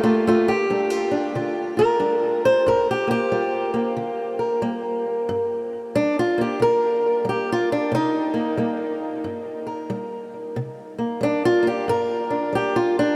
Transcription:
0.03 G2 A3 F4
0.27 A3 F4
0.48 G4
0.70 G3 D4
0.90 F4
1.11 D4
1.35 D3 F4
1.77 F4 A#4
1.99 G3 D4
2.45 C5
2.66 G2 A#4
2.91 G4
3.07 A#3 G4
3.32 G3 F4
3.74 A#3
3.97 D3
4.39 A#4
4.62 G3 A#3
5.29 G2
5.95 G3 D4
6.19 F4
6.38 A#3 G4
6.60 D3 A#4
7.25 G3
7.29 G4
7.52 F4
7.72 D4
7.92 C3 D#4
8.34 A#3
8.57 G3 A#3
9.24 G2
9.67 A#4
9.90 G3
10.56 C3
10.98 A#3
11.21 G3 D4
11.45 F4
11.63 A#3
11.67 G4
11.88 G2 A#4
12.30 D4
12.53 G3 G4
12.76 F4
12.99 D4

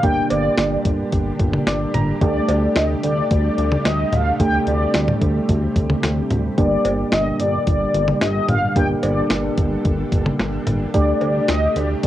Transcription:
Already playing: A#2 D3 G3 D4 G4
0.03 G1 A#3 D4 G4 G5, kick, closed hi-hat
0.30 G1 D5, closed hi-hat, cowbell
0.58 G1, snare, closed hi-hat
0.85 G1, kick, closed hi-hat
1.12 G1, kick, closed hi-hat
1.40 G1, kick, closed hi-hat
1.53 mid tom
1.67 G1 D5, snare, closed hi-hat
1.94 G1 A#5, closed hi-hat, mid tom
2.21 D2 C3 G3 A3 D4 G4 D5, kick, closed hi-hat
2.49 D2, closed hi-hat, cowbell
2.76 D2 D#5, snare, closed hi-hat
3.03 D2 D5, closed hi-hat
3.31 D2 D5, kick, closed hi-hat
3.58 D2, closed hi-hat
3.72 mid tom
3.85 D2 D#5, snare, closed hi-hat
4.12 D2 F5, closed hi-hat, mid tom
4.40 D2 A3 C4 D4 G4 G5, kick, closed hi-hat
4.67 D2 D5, closed hi-hat
4.94 D2, snare, closed hi-hat
5.08 mid tom
5.21 D2, kick, closed hi-hat
5.49 D2, kick, closed hi-hat
5.76 D2, kick, closed hi-hat
5.90 mid tom
6.03 D2, snare, closed hi-hat
6.31 D2, closed hi-hat, mid tom
6.58 G1 A#2 D3 A#3 D4 G4 D5, kick, closed hi-hat
6.85 G1, closed hi-hat, cowbell
7.12 G1 D#5, snare, closed hi-hat
7.40 G1 D5, closed hi-hat
7.67 G1 D5, kick, closed hi-hat
7.94 G1, closed hi-hat
8.08 mid tom
8.21 G1 D#5, snare, closed hi-hat
8.49 G1 F5, closed hi-hat, mid tom
8.76 G1 A#3 D4 G4 A4 G5, kick, closed hi-hat
9.03 G1 D5, closed hi-hat, cowbell
9.30 G1, snare, closed hi-hat
9.58 G1, kick, closed hi-hat
9.85 G1, kick, closed hi-hat
10.12 G1, kick, closed hi-hat
10.26 mid tom
10.39 G1, snare, closed hi-hat
10.67 G1, closed hi-hat, mid tom
10.94 D2 C3 A3 D4 G4 D5, kick, closed hi-hat
11.21 D2, closed hi-hat, cowbell
11.48 D2 D#5, snare, closed hi-hat
11.76 D2 D5, closed hi-hat
12.03 D5, closed hi-hat

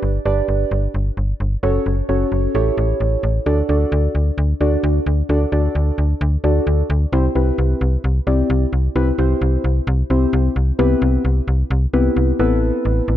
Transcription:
Already playing: D4 G4 B4 D5
0.03 G1
0.25 G1 D4 G4 B4 D5
0.48 G1
0.71 G1
0.94 G1
1.17 G1
1.40 G1
1.63 F#1 C#4 F#4 A4 C#5
1.86 F#1
2.09 F#1 C#4 F#4 A4 C#5
2.32 F#1
2.55 A1 E4 G4 A4 C#5
2.78 A1
3.00 A1
3.23 A1
3.46 D2 D4 F#4 A4 D5
3.69 D2 D4 F#4 A4 D5
3.92 D2
4.15 D2
4.38 D2
4.61 D2 D4 F#4 A4 D5
4.83 D2
5.06 D2
5.29 D2 D4 F#4 A4 D5
5.52 D2 D4 F#4 A4 D5
5.75 D2
5.98 D2
6.21 D2
6.44 D2 D4 F#4 A4 D5
6.67 D2
6.90 D2
7.13 C2 C4 E4 G4 C5
7.35 C2 C4 E4 G4 B4
7.58 C2
7.81 C2
8.04 C2
8.27 C2 C4 E4 G4 D5
8.50 C2
8.73 C2
8.96 C2 C4 E4 G4 B4
9.18 C2 C4 E4 G4 C5
9.41 C2
9.64 C2
9.87 C2
10.10 C2 C4 E4 G4 C5
10.33 C2
10.56 C2
10.79 C2 B3 C4 E4 G4 B4
11.02 C2
11.25 C2
11.48 C2
11.71 C2
11.93 C2 B3 C4 E4 G4 B4
12.16 C2
12.39 A1 B3 C4 E4 A4 B4
12.85 A1
13.08 A1

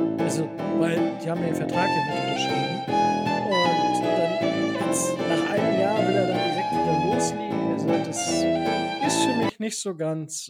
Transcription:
Already playing: A1
0.18 E3 G3 C4 E4 A4
0.58 E1 E3 G3 C4 E4 A4
0.96 E3 G3 C4 E4 A4
1.34 F1 F3 C4 D#4 A4
1.72 F3 C4 D#4 A4 A5
2.11 C2 F3 C4 D#4 A4 F5
2.36 G5
2.49 F3 C4 D#4 A4
2.87 E1 E3 B3 D4 G#4 G#5
3.25 E3 B3 D4 G#4 A5
3.52 B5
3.63 B1 E3 B3 D4 G#4 G#5
4.02 E3 B3 D4 G#4 E5
4.41 A1 E3 G3 C4 E4 A4 D5
4.76 F1 E3 B4 C5
4.80 G3 C4 E4 A4
5.18 G1 E3 G3 C4 E4 A4 D5
5.56 A1 E3 G3 C4 E4 A4 E5
5.95 B1 B2 F3 A3 D4 A4 F5
6.34 B2 F3 A3 D4 A4 G5
6.58 G#5
6.71 E2 E3 B3 D4 G#4
7.11 E3 B3 D4 G#4
7.49 A1 E3 G3 C4 E4 A4
7.88 E3 G3 C4 E4 A4
7.93 G5
8.17 F5
8.26 E2 E3 G3 C4 E4 A4
8.31 E5
8.55 G5
8.65 E3 G3 C4 E4 A4
9.00 A1 E3 G3 C4 G#5
9.04 E4 A4 A5
9.41 E3 G3 C4 E4 A4 B5

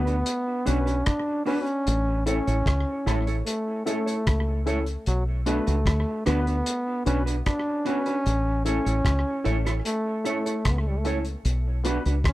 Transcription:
Already playing: D2 B3
0.06 D4 F#4 B4, closed hi-hat
0.26 closed hi-hat
0.66 B1 B3 C#4 D4 F#4 B4, closed hi-hat
0.86 D4 F#4 B4, closed hi-hat
1.06 D4, kick, cross-stick, closed hi-hat
1.46 B3 C#4 D4 F#4 B4, open hi-hat
1.55 D4
1.61 C#4
1.67 closed hi-hat
1.87 A1, closed hi-hat
2.26 A3 C#4 E4 A4 C#5, closed hi-hat
2.47 A1 E4 A4 C#5, closed hi-hat
2.66 C#2, kick, cross-stick, closed hi-hat
3.06 A1 A3 C#4 E4 A4 C#5, cross-stick, closed hi-hat
3.27 E4 A4 C#5, closed hi-hat
3.46 A3, closed hi-hat
3.85 A3 C#4 E4 A4 C#5, closed hi-hat
4.06 E4 A4 C#5, closed hi-hat
4.27 C#2, kick, cross-stick, closed hi-hat
4.66 A3 C#4 E4 A4 C#5, closed hi-hat
4.86 closed hi-hat
5.06 B1 F#3, closed hi-hat
5.46 A3 B3 D4 F#4 B4, closed hi-hat
5.66 C#2 D4 F#4 B4, closed hi-hat
5.86 D2, kick, cross-stick, closed hi-hat
6.26 D2 B3 D4 F#4 B4, cross-stick, closed hi-hat
6.46 D4 F#4 B4, closed hi-hat
6.66 closed hi-hat
7.05 B1 B3 C#4 D4 F#4 B4, closed hi-hat
7.26 D4 F#4 B4, closed hi-hat
7.46 D4, kick, cross-stick, closed hi-hat
7.85 B3 C#4 D4 F#4 B4, closed hi-hat
8.06 D4 F#4 B4, closed hi-hat
8.26 A1, closed hi-hat
8.65 A3 C#4 E4 A4 C#5, closed hi-hat
8.85 A1 E4 A4 C#5, closed hi-hat
9.05 C#2, kick, cross-stick, closed hi-hat
9.44 A1 A3 C#4 E4 A4 C#5, closed hi-hat
9.65 E4 A4 C#5, cross-stick, closed hi-hat
9.85 A3, closed hi-hat
10.24 A3 C#4 E4 A4 C#5, closed hi-hat
10.46 E4 A4 C#5, closed hi-hat
10.65 C#2, kick, cross-stick, closed hi-hat
10.71 B3
10.80 A3
10.90 G3
10.99 A3
11.04 A3 C#4 E4 A4 C#5, closed hi-hat
11.25 closed hi-hat
11.45 B1, closed hi-hat
11.84 B3 D4 F#4 B4, closed hi-hat
12.06 C#2 D4 F#4 B4, closed hi-hat
12.24 D2, kick, cross-stick, closed hi-hat
12.28 C#4

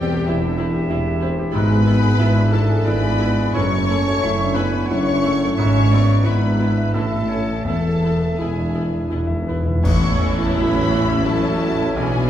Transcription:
Already playing: E1 E2 G3 C4 G4 D5 G5
0.14 G4
0.25 E1 E2 C4 E4 E5
0.44 D4
0.58 C4 E4
0.75 G4
0.89 E1 E2 C4 E4
1.08 G4
1.20 C4 E4 C5
1.39 G4
1.51 G#1 G#2 B3 E4 B4 B5
1.55 B3
1.69 G#4
1.85 B3 E4
2.02 G#4
2.17 G#1 G#2 B3 E4 E5
2.36 D4
2.51 A3 B3 E4 A4 A5
2.69 G#4
2.84 G#1 G#2 B3 E4 B4 D5 B5
3.02 G#4
3.20 B3 E4 B4
3.38 G#4
3.53 F#1 F#2 A3 C#4 E4 C#5 C#6
3.74 C#5
3.88 A3 E4
4.07 C#5
4.21 F#1 F#2 A3 E4 E5
4.42 D4
4.54 A3 B3 E4 B4 G#5 B5
4.72 C#5
4.86 F#1 F#2 A3 C#4 E4 C#5 F#5 C#6
4.91 E4
5.08 C#5
5.23 A3 E4 A4
5.43 C#5
5.54 G#1 G#2 C#4 C#5 E5 C#6
5.58 G#2 B3 E4
5.75 E5
5.91 B3 E4 D5
6.07 E5
6.23 G#1 G#2 B3 E4 B4 E5 B5
6.42 D4
6.60 B3 E4
6.78 E5
6.92 A1 A2 A3 C#4 E4 A4 E5 A5
7.12 E5
7.29 C#4 E4 C#5
7.48 E5
7.64 E1 E2 A3 A4 E5 A5
7.69 B3 E4
7.74 E2
7.81 E2
7.86 E5
7.90 E2
7.98 E2
8.02 E2 B3 E4
8.13 E2
8.20 E2 E5
8.28 E2
8.38 E1 E2 G#3 B3 E4 G#4 G#5
8.44 E2
8.52 E2
8.57 E2 D4
8.66 E2
8.74 E2 B3 E4
8.81 E2
8.89 E2 E5
8.96 E2
9.04 E2
9.10 E1 E2 B3 E4
9.19 E2
9.27 E2 E5
9.35 E2
9.43 E2 B4
9.49 E2 B3 E4
9.59 E2
9.66 E2 E5
9.75 E2
9.83 A1 A2 E3 C#4 E4 E5 C#6, concert bass drum, crash
9.87 A4 C#5
10.03 E2
10.21 C#4
10.39 E4 A4 A5
10.57 F#3 C#4 A4 B4 E5 B5
10.76 C#5
10.91 E3 E5
11.09 E6
11.25 F#3 C#4 A4 E5 A5
11.42 C#5
11.61 F#4 E5
11.79 E4
11.95 B1 B2 E3 C#4 D4 E4 G#4 D5 G#5
12.16 B2

